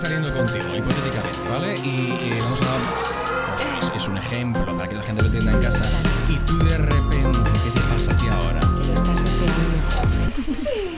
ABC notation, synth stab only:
X:1
M:4/4
L:1/16
Q:"Swing 16ths" 1/4=140
K:Fm
V:1 name="Synth stab"
z3 [F,Cc] z12 | z3 [F,Cc] z12 | z3 [F,Cc] z6 [F,Cc] [F,Cc] z4 | z3 [F,Cc] z12 |
z3 [F,Cc] z12 | z3 [F,Cc] z12 |]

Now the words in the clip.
saliendo contigo, hipotéticamente, ¿vale? Y eh, vamos a. es, es un ejemplo para que la gente lo entienda en Lo casa. Y tú de repente, ¿qué te pasa a ti ahora? Que lo estás deseando.